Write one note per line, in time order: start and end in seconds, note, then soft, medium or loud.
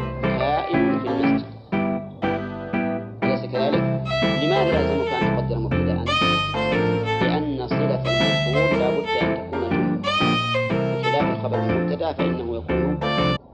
0.00 0.53 C2 medium
0.00 0.38 C5 loud
0.23 0.35 C3 medium
0.23 0.35 E3 medium
0.23 0.35 G3 medium
0.23 0.35 C4 medium
0.23 0.35 E4 medium
0.23 0.35 A4 medium
0.41 0.56 D5 medium
0.57 0.73 G4 medium
0.73 1.53 A1 medium
0.73 0.96 C#3 medium
0.73 0.96 E3 medium
0.73 0.96 A3 medium
0.73 0.96 C#4 medium
0.73 0.90 E4 medium
0.73 0.96 G4 medium
0.89 1.05 C4 medium
1.06 1.21 A#3 medium
1.06 1.33 C#4 medium
1.06 1.21 C#4 medium
1.06 1.21 G4 medium
1.06 1.22 A4 medium
1.23 1.35 C#3 medium
1.23 1.35 E3 medium
1.23 1.35 A3 medium
1.23 1.35 C#4 medium
1.23 1.35 G4 medium
1.72 2.13 G1 medium
1.72 1.95 G3 medium
1.72 1.96 B3 medium
1.72 1.95 E4 medium
1.72 1.96 G4 medium
2.22 2.65 G1 medium
2.22 2.35 G3 medium
2.22 2.99 B3 medium
2.22 2.35 B3 medium
2.22 2.99 D4 medium
2.22 2.99 E4 medium
2.22 2.35 E4 medium
2.22 2.99 G4 medium
2.22 2.35 G4 medium
2.73 3.15 A1 medium
2.73 2.96 G3 medium
2.73 2.96 B3 medium
2.73 2.96 E4 medium
2.73 2.96 G4 medium
3.22 3.65 B1 medium
3.22 3.34 G3 medium
3.22 3.34 B3 medium
3.22 3.34 E4 medium
3.22 3.35 G4 medium
3.54 3.70 A3 medium
3.54 3.70 C4 medium
3.54 3.70 E4 medium
3.54 3.70 G4 medium
3.72 4.21 C2 medium
3.72 3.95 C3 medium
3.72 3.95 E3 medium
3.72 3.95 G3 medium
3.72 3.95 C4 medium
3.72 3.95 E4 medium
3.72 3.95 A4 medium
4.06 4.57 E5 medium
4.22 4.70 D2 medium
4.22 4.34 C3 medium
4.22 4.34 E3 medium
4.22 4.35 G3 medium
4.22 4.34 C4 medium
4.22 4.35 E4 medium
4.22 4.34 A4 medium
4.55 4.70 A3 medium
4.55 4.70 C4 medium
4.55 4.70 E4 medium
4.55 4.70 G4 medium
4.55 4.71 A4 medium
4.55 4.76 C5 medium
4.71 5.20 E2 medium
4.71 4.95 C3 medium
4.71 4.95 E3 medium
4.71 4.95 G3 medium
4.71 4.95 C4 medium
4.71 4.95 E4 medium
4.71 4.95 A4 medium
4.71 5.08 A#4 medium
5.06 5.22 A4 medium
5.21 5.70 C2 medium
5.21 5.33 C3 medium
5.21 5.34 E3 medium
5.21 5.34 G3 medium
5.21 5.34 C4 medium
5.21 5.34 E4 medium
5.21 5.34 A4 medium
5.71 6.20 F1 medium
5.71 5.94 F3 medium
5.71 5.94 C4 medium
5.71 5.95 D4 medium
5.71 5.95 A4 medium
6.07 6.52 D#5 loud
6.21 6.70 G1 medium
6.21 6.33 F3 medium
6.21 6.33 C4 medium
6.21 6.34 D4 medium
6.21 6.34 A4 medium
6.53 7.17 A3 medium
6.53 7.17 C4 medium
6.53 7.17 D4 medium
6.53 7.17 F4 medium
6.53 7.17 A4 medium
6.53 6.75 C5 medium
6.71 7.19 A1 medium
6.71 6.94 F3 medium
6.71 6.94 C4 medium
6.71 6.94 D4 medium
6.71 6.95 A4 medium
6.71 7.04 A#4 medium
7.04 7.20 A4 medium
7.21 7.69 B1 medium
7.21 7.33 F3 medium
7.21 7.33 C4 medium
7.21 7.33 D4 medium
7.21 7.33 A4 medium
7.71 8.19 C2 medium
7.71 7.94 C3 medium
7.71 7.94 E3 medium
7.71 7.94 G3 medium
7.71 7.94 C4 medium
7.71 7.94 E4 medium
7.71 7.94 A4 medium
8.04 8.51 E5 loud
8.20 8.69 D2 medium
8.20 8.33 C3 medium
8.20 8.33 E3 medium
8.20 8.33 G3 medium
8.20 8.33 C4 medium
8.20 8.33 E4 medium
8.20 8.33 A4 medium
8.55 8.75 C5 medium
8.71 9.19 E2 medium
8.71 8.93 C3 medium
8.71 8.94 E3 medium
8.71 8.94 G3 medium
8.71 8.94 C4 medium
8.71 8.94 E4 medium
8.71 8.94 A4 medium
8.71 9.05 A#4 medium
9.05 9.20 A4 medium
9.20 9.69 F2 medium
9.20 9.32 C3 medium
9.20 9.32 E3 medium
9.20 9.32 G3 medium
9.20 9.33 C4 medium
9.20 9.33 E4 medium
9.20 9.33 A4 medium
9.53 9.68 A#3 medium
9.53 9.68 D4 medium
9.53 9.68 F4 medium
9.53 9.68 G4 medium
9.53 9.68 A#4 medium
9.71 10.19 G2 medium
9.71 9.93 D3 medium
9.71 9.93 F3 medium
9.71 9.94 A#3 medium
9.71 9.94 D4 medium
9.71 9.94 G4 medium
10.04 10.55 D#5 loud
10.20 10.69 A#2 medium
10.20 10.32 D3 medium
10.20 10.32 F3 medium
10.20 10.32 A#3 medium
10.20 10.32 D4 medium
10.20 10.33 G4 medium
10.54 10.73 C5 medium
10.69 10.92 C3 medium
10.69 11.18 C3 medium
10.69 10.93 E3 medium
10.69 10.93 G3 medium
10.69 10.93 C4 medium
10.69 10.93 E4 medium
10.69 10.93 A4 medium
10.69 11.02 A#4 medium
11.03 11.12 A4 medium
11.20 11.68 A2 medium
11.20 11.32 C3 medium
11.20 11.31 E3 medium
11.20 11.32 G3 medium
11.20 11.32 C4 medium
11.20 11.32 E4 medium
11.20 11.32 A4 medium
11.53 11.67 A3 medium
11.53 11.68 C4 medium
11.53 11.68 D4 medium
11.53 11.68 F4 medium
11.53 11.68 A4 medium
11.69 12.17 F2 medium
11.69 11.92 F3 medium
11.69 11.92 C4 medium
11.69 11.92 D4 medium
11.69 11.92 A4 medium
12.19 12.67 E2 medium
12.19 12.31 F3 medium
12.19 12.31 C4 medium
12.19 12.31 D4 medium
12.19 12.31 A4 medium
12.69 13.17 D2 medium
12.69 12.91 F3 medium
12.69 12.92 C4 medium
12.69 12.92 D4 medium
12.69 12.92 A4 medium
13.01 13.16 A3 medium
13.01 13.16 C4 medium
13.01 13.16 D4 medium
13.01 13.17 F4 medium
13.01 13.16 A4 medium
13.01 13.37 D5 medium
13.17 13.37 C2 medium
13.17 13.30 F3 medium
13.17 13.30 C4 medium
13.17 13.30 D4 medium
13.17 13.30 A4 medium